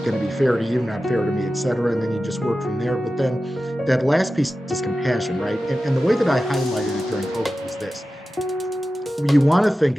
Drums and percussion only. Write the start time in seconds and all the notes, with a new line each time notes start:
6.54 closed hi-hat, crash
6.66 closed hi-hat
6.77 closed hi-hat
6.89 closed hi-hat
7.00 closed hi-hat
7.12 closed hi-hat
7.23 closed hi-hat
7.35 closed hi-hat
7.45 snare, closed hi-hat
7.57 closed hi-hat
7.68 closed hi-hat
7.80 closed hi-hat
7.91 closed hi-hat
8.26 closed hi-hat
8.33 closed hi-hat
8.41 closed hi-hat
8.49 closed hi-hat
8.60 closed hi-hat
8.72 closed hi-hat
8.83 closed hi-hat
8.95 closed hi-hat
9.06 open hi-hat
9.18 closed hi-hat
9.29 snare, closed hi-hat
9.41 closed hi-hat
9.52 closed hi-hat
9.64 closed hi-hat